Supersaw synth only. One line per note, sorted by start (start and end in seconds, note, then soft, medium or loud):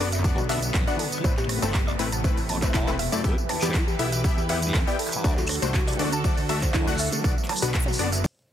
0.24 0.39 B3 medium
0.24 0.39 D4 medium
0.24 0.39 F#4 medium
0.24 0.39 D5 loud
0.49 0.59 B3 medium
0.49 0.59 D4 medium
0.49 0.59 F#4 medium
0.49 0.59 E5 loud
0.87 0.96 B3 loud
0.87 0.96 D4 medium
0.87 0.96 F#4 medium
0.87 0.96 F#5 loud
1.24 1.34 A3 medium
1.24 1.34 C4 medium
1.24 1.34 E4 medium
1.24 1.34 B4 loud
1.62 1.71 A3 loud
1.62 1.71 C4 medium
1.62 1.71 E4 medium
1.62 1.71 A4 loud
1.99 2.09 A3 medium
1.99 2.09 C4 medium
1.99 2.09 E4 medium
1.99 2.09 B4 loud
2.24 2.39 A3 medium
2.24 2.39 C4 medium
2.24 2.39 E4 medium
2.24 2.39 B4 loud
2.62 2.71 A3 medium
2.62 2.71 C4 medium
2.62 2.71 E4 medium
2.62 2.71 B4 medium
2.87 2.96 A3 medium
2.87 2.96 C4 medium
2.87 2.96 E4 medium
2.87 2.96 B4 medium
3.12 3.21 A3 medium
3.12 3.21 C4 medium
3.12 3.21 E4 medium
3.12 3.21 D5 loud
3.24 3.34 B3 medium
3.24 3.34 E4 medium
3.24 3.34 G4 medium
3.24 3.34 E5 medium
3.62 3.71 B3 medium
3.62 3.71 E4 medium
3.62 3.71 G4 medium
3.62 3.71 D5 loud
3.99 4.09 B3 medium
3.99 4.09 E4 medium
3.99 4.09 G4 medium
3.99 4.09 E5 loud
4.24 4.39 B3 medium
4.24 4.39 E4 medium
4.24 4.39 G4 medium
4.24 4.39 E5 loud
4.49 4.59 B3 medium
4.49 4.59 E4 medium
4.49 4.59 G4 medium
4.49 4.59 F#5 loud
4.87 4.96 B3 loud
4.87 4.96 E4 medium
4.87 4.96 G4 medium
4.87 4.96 G5 loud
5.24 5.34 A3 medium
5.24 5.34 D4 medium
5.24 5.34 F#4 medium
5.24 5.34 D5 medium
5.62 5.71 A3 loud
5.62 5.71 D4 medium
5.62 5.71 F#4 medium
5.62 5.71 C5 loud
5.99 6.09 A3 medium
5.99 6.09 D4 medium
5.99 6.09 F#4 medium
5.99 6.09 D5 loud
6.24 6.39 A3 medium
6.24 6.39 D4 medium
6.24 6.39 F#4 medium
6.24 6.39 D5 loud
6.49 6.59 A3 medium
6.49 6.59 D4 medium
6.49 6.59 F#4 medium
6.49 6.59 E5 loud
6.87 6.96 A3 loud
6.87 6.96 D4 medium
6.87 6.96 F#4 medium
6.87 6.96 F#5 loud
7.24 7.34 B3 medium
7.24 7.34 D4 medium
7.24 7.34 F#4 medium
7.24 7.34 D5 medium
7.62 7.71 B3 medium
7.62 7.71 D4 medium
7.62 7.71 F#4 medium
7.62 7.71 B4 loud
7.99 8.09 B3 medium
7.99 8.09 D4 medium
7.99 8.09 F#4 medium
7.99 8.09 D5 loud